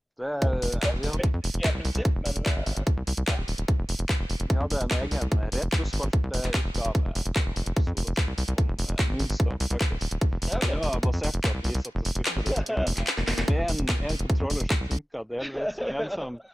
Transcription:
0.42 kick, closed hi-hat
0.52 analog synth bass F1
0.62 analog synth bass F1, open hi-hat
0.72 analog synth bass F1, closed hi-hat
0.83 kick, clap, closed hi-hat
0.93 analog synth bass F1
1.03 analog synth bass F1, open hi-hat
1.13 analog synth bass F1, closed hi-hat
1.23 kick, closed hi-hat
1.34 analog synth bass F2
1.44 analog synth bass F1, open hi-hat
1.54 analog synth bass F1, closed hi-hat
1.64 kick, clap, closed hi-hat
1.74 analog synth bass C2
1.85 analog synth bass C2, open hi-hat
1.95 analog synth bass C2, closed hi-hat
2.05 kick, closed hi-hat
2.15 analog synth bass F1
2.25 analog synth bass F1, open hi-hat
2.36 analog synth bass F1, closed hi-hat
2.46 kick, clap, closed hi-hat
2.56 analog synth bass G#1
2.66 analog synth bass G#1, open hi-hat
2.76 analog synth bass G#1, closed hi-hat
2.87 kick, closed hi-hat
2.97 analog synth bass C2
3.07 analog synth bass C2, open hi-hat
3.17 analog synth bass C2, closed hi-hat
3.27 kick, clap, closed hi-hat
3.38 analog synth bass D#1
3.48 analog synth bass D#1, open hi-hat
3.58 analog synth bass D#1, closed hi-hat
3.68 kick, closed hi-hat
3.79 analog synth bass F1
3.89 analog synth bass F1, open hi-hat
3.99 analog synth bass F1, closed hi-hat
4.09 kick, clap, closed hi-hat
4.19 analog synth bass F1
4.30 analog synth bass F1, open hi-hat
4.40 analog synth bass F1, closed hi-hat
4.50 kick, closed hi-hat
4.60 analog synth bass F2
4.70 analog synth bass F1, open hi-hat
4.81 analog synth bass F1, closed hi-hat
4.91 kick, clap, closed hi-hat
5.01 analog synth bass C2
5.11 analog synth bass C2, open hi-hat
5.21 analog synth bass C2, closed hi-hat
5.32 kick, closed hi-hat
5.42 analog synth bass F1
5.52 analog synth bass F1, open hi-hat
5.62 analog synth bass F1, closed hi-hat
5.72 kick, clap, closed hi-hat
5.83 analog synth bass G#1
5.93 analog synth bass G#1, open hi-hat
6.03 analog synth bass G#1, closed hi-hat
6.13 kick, closed hi-hat
6.23 analog synth bass C2
6.34 analog synth bass F1, open hi-hat
6.44 analog synth bass F1, clap, closed hi-hat
6.54 kick, clap, closed hi-hat
6.64 analog synth bass F1
6.74 analog synth bass F1, open hi-hat
6.85 analog synth bass F1, closed hi-hat
6.95 kick, closed hi-hat
7.05 analog synth bass F1
7.15 analog synth bass F1, open hi-hat
7.25 analog synth bass F1, closed hi-hat
7.36 kick, clap, closed hi-hat
7.46 analog synth bass F1
7.56 analog synth bass F1, open hi-hat
7.66 analog synth bass F1, closed hi-hat
7.76 kick, closed hi-hat
7.87 analog synth bass F2
7.97 analog synth bass F1, open hi-hat
8.07 analog synth bass F1, closed hi-hat
8.17 kick, clap, closed hi-hat
8.28 analog synth bass C2
8.38 analog synth bass C2, open hi-hat
8.48 analog synth bass C2, closed hi-hat
8.58 kick, closed hi-hat
8.68 analog synth bass F1
8.78 analog synth bass F1, open hi-hat
8.89 analog synth bass F1, closed hi-hat
8.99 kick, clap, closed hi-hat
9.09 analog synth bass G#1
9.19 analog synth bass G#1, open hi-hat
9.30 analog synth bass G#1, closed hi-hat
9.40 kick, closed hi-hat
9.50 analog synth bass C2
9.60 analog synth bass C2, open hi-hat
9.70 analog synth bass C2, closed hi-hat
9.81 kick, clap, closed hi-hat
9.91 analog synth bass D#1
10.01 analog synth bass D#1, open hi-hat
10.11 analog synth bass D#1, closed hi-hat
10.21 kick, closed hi-hat
10.32 analog synth bass F1
10.42 analog synth bass F1, open hi-hat
10.52 analog synth bass F1, closed hi-hat
10.62 kick, clap, closed hi-hat
10.72 analog synth bass F1
10.83 analog synth bass F1, open hi-hat
10.93 analog synth bass F1, closed hi-hat
11.03 kick, closed hi-hat
11.13 analog synth bass F2
11.23 analog synth bass F1, open hi-hat
11.34 analog synth bass F1, closed hi-hat
11.44 kick, clap, closed hi-hat
11.54 analog synth bass C2
11.64 analog synth bass C2, open hi-hat
11.74 analog synth bass C2, closed hi-hat
11.85 closed hi-hat
11.95 analog synth bass F1
12.05 analog synth bass F1, open hi-hat
12.15 analog synth bass F1, closed hi-hat
12.25 clap, closed hi-hat
12.36 analog synth bass G#1
12.46 analog synth bass G#1, open hi-hat
12.56 analog synth bass G#1, closed hi-hat
12.66 closed hi-hat
12.77 analog synth bass C2
12.87 analog synth bass F1, open hi-hat
12.97 analog synth bass F1, clap, closed hi-hat
13.07 clap, closed hi-hat
13.17 analog synth bass F1, snare
13.28 analog synth bass F1, snare, open hi-hat
13.38 analog synth bass F1, snare, closed hi-hat
13.48 kick, closed hi-hat
13.58 analog synth bass F1
13.68 analog synth bass F1, open hi-hat
13.79 analog synth bass F1, closed hi-hat
13.89 kick, clap, closed hi-hat
13.99 analog synth bass F1
14.09 analog synth bass F1, open hi-hat
14.19 analog synth bass F1, closed hi-hat
14.30 kick, closed hi-hat
14.40 analog synth bass F2
14.50 analog synth bass F1, open hi-hat
14.60 analog synth bass F1, closed hi-hat
14.70 kick, clap, closed hi-hat
14.81 analog synth bass C2
14.91 analog synth bass C2, open hi-hat

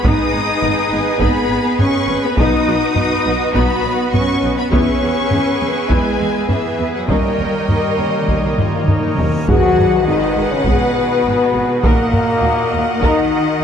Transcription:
0.04 double bass section G#1, pipe organ B3 G#4 B4 D#5, viola section B3 D#4, french horn section D#4, cello section D#4, violin section G#4 B4 D#6, taiko
0.33 double bass section G#1, viola section G#3 B3
0.62 double bass section G#1, viola section B3, taiko low-mid
0.92 double bass section G#1, viola section G#3 B3
1.20 double bass section G#1, viola section B3 D#4, french horn section B3, cello section B3, violin section B5, taiko
1.49 double bass section G#1, viola section G#3 B3
1.79 double bass section G#1, viola section B3, cello section C#4, french horn section C#4, violin section C#6, taiko low-mid
2.08 double bass section G#1, viola section G#3 B3
2.23 cello section B3, french horn section B3, violin section B5
2.37 double bass section B1, viola section B3 D#4, cello section D#4, french horn section D#4, violin section F#4 D#6, pipe organ F#4, taiko
2.67 double bass section B1, viola section F#3 B3
2.95 double bass section B1, viola section B3, taiko low-mid
3.25 double bass section B1, viola section F#3 B3
3.53 double bass section B1, viola section B3 D#4, french horn section B3, cello section B3, violin section B5, taiko
3.84 double bass section B1, viola section F#3 B3
4.12 double bass section B1, viola section B3, french horn section C#4, cello section C#4, violin section C#6, taiko low-mid
4.42 double bass section B1, viola section F#3 B3
4.58 french horn section B3, cello section B3, violin section B5
4.71 double bass section E2, viola section B3 E4, pipe organ B3 G#4 B4 E5, french horn section C#4, cello section C#4, violin section G#4 B4 C#6, taiko
5.01 double bass section E2, viola section B3
5.31 double bass section E2, viola section B3 C#4, taiko low-mid
5.61 double bass section E2, viola section B3
5.89 double bass section E2, french horn section G#3, cello section G#3, viola section B3 E4, violin section G#5, taiko
6.18 double bass section E2, viola section B3
6.47 double bass section E2, french horn section E3, cello section E3, viola section B3 C#4, violin section E5, taiko low-mid
6.78 double bass section E2, viola section B3
6.94 cello section F#3, french horn section F#3, violin section F#5
7.08 double bass section D#2, cello section G3, french horn section G3, pipe organ A#3 A#4 C#5 D#5, viola section C#4 D#4, violin section A#4 D#5 G5, taiko, reverse cymbal
7.16 timpani D#3
7.23 timpani D#3
7.31 timpani D#3
7.38 double bass section D#2, timpani D#3, viola section A#3 C#4
7.46 timpani D#3
7.54 timpani D#3
7.61 timpani D#3
7.68 double bass section D#2, timpani D#3, viola section D#4, taiko low-mid
7.76 timpani D#3
7.84 timpani D#3
7.92 timpani D#3
7.98 double bass section D#2, timpani D#3, viola section C#4
8.08 timpani D#3
8.15 timpani D#3
8.22 timpani D#3
8.28 double bass section D#2, viola section D#4, taiko
8.38 timpani D#3
8.46 timpani D#3
8.53 timpani D#3
8.58 double bass section D#2, timpani D#3, viola section F4, taiko low-mid
8.69 timpani D#3
8.76 timpani D#3
8.84 timpani D#3, viola section D#4
8.88 double bass section D#2, timpani D#3, taiko low-mid
8.99 timpani D#3
9.07 timpani D#3
9.15 double bass section D#2, timpani D#3, viola section C#4, taiko low
9.22 timpani D#3
9.30 timpani D#3
9.37 timpani D#3
9.47 double bass section G#1, cello section F#3, pipe organ D#4 F#4 G#4 D#5, french horn section F#4, viola section G#4 B4, violin section B4 F#5, flute F#5, taiko, tam-tam, sub drop
9.78 taiko low-mid
10.07 double bass section G#1, cello section D#3, french horn section D#4, viola section F#4, flute D#5, violin section D#5
10.36 double bass section G#1, viola section G#4
10.51 cello section C#3, french horn section C#4, flute C#5, violin section C#5
10.66 double bass section G#1, cello section B2, french horn section B3, viola section G#4, flute B4, violin section B4, taiko
11.24 double bass section G#1, viola section F#4
11.54 double bass section G#1, viola section G#4
11.83 double bass section D#2, cello section A#2, french horn section A#3, viola section A#4 D#5, pipe organ A#4, violin section A#4 F#5, flute A#4, taiko
12.13 taiko low-mid
12.43 double bass section D#2, viola section F#4
12.71 double bass section D#2, viola section A#4
13.02 double bass section D#2, cello section D#3, french horn section D#4, viola section A#4, flute D#5, violin section D#5, taiko

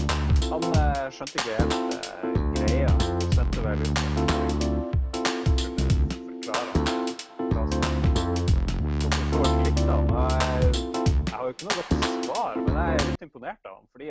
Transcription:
0.09 wobble bass D2, clap, closed hi-hat
0.30 kick
0.36 closed hi-hat
0.42 tine electric piano C4 E4 F4 A4, tambourine
0.62 tine electric piano C4 E4 F4 A4, closed hi-hat
0.74 wobble bass D2, kick, closed hi-hat
0.95 closed hi-hat
1.27 closed hi-hat
1.39 clap, closed hi-hat
1.59 slap bass D2, tine electric piano C4 E4 F4 A4, closed hi-hat
1.70 tine electric piano C4 E4 F4 A4, clap, tambourine
1.91 closed hi-hat
2.03 closed hi-hat
2.23 tine electric piano C4 E4 F4 A4
2.35 slap bass D2, kick
2.55 tine electric piano C4 E4 F4 C5, closed hi-hat
2.67 wobble bass D2, closed hi-hat
2.88 tine electric piano C4 E4 F4 A4, kick, snare, closed hi-hat
2.99 slap bass F2, tine electric piano C4 E4 F4 A4, tambourine
3.21 closed hi-hat
3.32 wobble bass F1, kick, closed hi-hat
3.53 snare, closed hi-hat
3.64 wobble bass D2
3.85 closed hi-hat
3.96 clap, closed hi-hat
4.17 tine electric piano C4 E4 F4 A4, closed hi-hat
4.28 slap bass D2, tine electric piano C4 E4 F4 A4, clap, tambourine
4.49 closed hi-hat
4.61 tine electric piano C4 E4 F4 D5, closed hi-hat
4.93 kick
5.14 tine electric piano C4 E4 F4 A4, closed hi-hat
5.26 clap, closed hi-hat
5.46 tine electric piano C4 E4 F4 A4, kick, closed hi-hat
5.58 tambourine
5.78 wobble bass C2, closed hi-hat
5.90 wobble bass D2, kick, closed hi-hat
6.10 snare, closed hi-hat
6.43 closed hi-hat
6.55 clap, closed hi-hat
6.75 slap bass D2, tine electric piano C4 E4 F4 A4, closed hi-hat
6.86 tine electric piano C4 E4 F4 A4, clap, tambourine
7.07 closed hi-hat
7.19 closed hi-hat
7.39 tine electric piano C4 E4 F4 A4
7.51 slap bass D2, kick
7.71 tine electric piano C4 E4 F4 C5, closed hi-hat
7.83 wobble bass D2, clap, closed hi-hat
8.04 tine electric piano C4 E4 F4 A4, kick, snare
8.15 slap bass F2, tine electric piano C4 E4 F4 A4, tambourine
8.36 closed hi-hat
8.48 wobble bass F1, kick, closed hi-hat
8.68 snare, closed hi-hat
8.80 wobble bass D2
9.00 closed hi-hat
9.12 clap, closed hi-hat
9.32 tine electric piano C4 E4 F4 A4, closed hi-hat
9.44 wobble bass D2, tine electric piano C4 E4 F4 A4, tambourine
9.65 closed hi-hat
9.76 tine electric piano C4 E4 F4 D5, closed hi-hat
10.09 tine electric piano C4 E4 F4 A4, kick
10.30 closed hi-hat
10.41 wobble bass D2, clap, closed hi-hat
10.62 kick, closed hi-hat
10.73 tine electric piano C4 E4 F4 A4, tambourine
10.94 tine electric piano C4 E4 F4 A4, closed hi-hat
11.06 wobble bass D2, kick, closed hi-hat
11.27 snare, closed hi-hat
11.59 closed hi-hat
11.71 clap, closed hi-hat
11.91 slap bass D2, tine electric piano C4 E4 F4 A4, closed hi-hat
12.02 tine electric piano C4 E4 F4 A4, clap, tambourine
12.23 closed hi-hat
12.35 closed hi-hat
12.55 tine electric piano C4 E4 F4 A4
12.68 slap bass D2, kick
12.88 tine electric piano C4 E4 F4 C5
12.99 wobble bass D2, clap, closed hi-hat

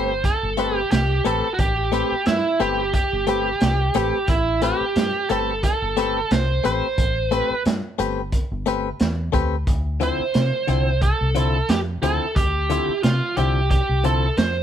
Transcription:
Already playing: fingered electric bass G1, clean electric guitar A3 C4 G4 B4, lead electric guitar C5
0.24 lead electric guitar A4, kick, closed hi-hat
0.43 fingered electric bass G1
0.57 clean electric guitar A3 C4 G4 B4, closed hi-hat
0.77 lead electric guitar G4
0.91 fingered electric bass C2, lead electric guitar G4, snare, closed hi-hat
1.25 fingered electric bass A1, clean electric guitar A3 C4 G4 B4, lead electric guitar A4, closed hi-hat
1.54 lead electric guitar F#4
1.59 fingered electric bass A1, lead electric guitar G4, kick, closed hi-hat
1.92 clean electric guitar A3 C4 G4 B4, closed hi-hat
2.12 muted fingered electric bass stroke
2.26 fingered electric bass G2, lead electric guitar E4, snare, closed hi-hat
2.60 fingered electric bass G1, clean electric guitar A3 C4 G4 B4, lead electric guitar G4, closed hi-hat
2.94 lead electric guitar G4, kick, closed hi-hat
3.13 fingered electric bass G1
3.27 clean electric guitar A3 C4 G4 B4, closed hi-hat
3.61 fingered electric bass C2, snare, closed hi-hat
3.94 fingered electric bass A1, clean electric guitar A3 C4 G4 B4, closed hi-hat
4.28 fingered electric bass A1, lead electric guitar E4, kick, closed hi-hat
4.62 clean electric guitar A3 C4 G4 B4, lead electric guitar G4, closed hi-hat
4.81 muted fingered electric bass stroke
4.96 fingered electric bass G2, snare, closed hi-hat
5.29 fingered electric bass G1, clean electric guitar A3 C4 G4 B4, lead electric guitar A4, closed hi-hat
5.63 lead electric guitar A4, kick, closed hi-hat
5.82 fingered electric bass G1
5.97 clean electric guitar A3 C4 G4 B4, closed hi-hat
6.31 fingered electric bass C2, lead electric guitar C5, snare, closed hi-hat
6.64 fingered electric bass A1, clean electric guitar A3 C4 G4 B4, lead electric guitar C5, closed hi-hat
6.98 fingered electric bass A1, kick, closed hi-hat
7.30 clean electric guitar A3 C4 G4 B4, lead electric guitar B4, closed hi-hat
7.51 muted fingered electric bass stroke
7.66 fingered electric bass G2, snare, closed hi-hat
7.99 fingered electric bass G1, clean electric guitar A3 C4 G4 B4, closed hi-hat
8.32 kick, closed hi-hat
8.51 fingered electric bass G1
8.66 clean electric guitar A3 C4 G4 B4, closed hi-hat
9.00 fingered electric bass E2, snare, closed hi-hat
9.32 fingered electric bass D2, clean electric guitar A3 C4 G4 B4, kick, closed hi-hat
9.67 fingered electric bass D2, kick, closed hi-hat
10.00 clean electric guitar D3 F3 C4 E4, lead electric guitar C5, closed hi-hat
10.20 muted fingered electric bass stroke
10.34 fingered electric bass C3, snare, closed hi-hat
10.68 fingered electric bass C2, clean electric guitar D3 F3 C4 E4, closed hi-hat
11.02 lead electric guitar A4, kick, closed hi-hat
11.21 fingered electric bass C2
11.35 clean electric guitar D3 F3 C4 E4, closed hi-hat
11.69 fingered electric bass F2, lead electric guitar G4, snare, closed hi-hat
12.02 fingered electric bass D2, clean electric guitar D3 F3 C4 E4, lead electric guitar A4, closed hi-hat
12.36 fingered electric bass D2, lead electric guitar G4, kick, closed hi-hat
12.70 clean electric guitar D3 F3 C4 E4, closed hi-hat
12.89 muted fingered electric bass stroke
13.03 fingered electric bass C3, lead electric guitar F4, snare, closed hi-hat
13.37 fingered electric bass C2, clean electric guitar D3 F3 C4 E4, lead electric guitar G4, closed hi-hat
13.71 lead electric guitar G4, kick, closed hi-hat
13.89 fingered electric bass C2
14.04 clean electric guitar D3 F3 C4 E4, lead electric guitar A4, closed hi-hat
14.37 fingered electric bass F2, lead electric guitar C5, snare, closed hi-hat

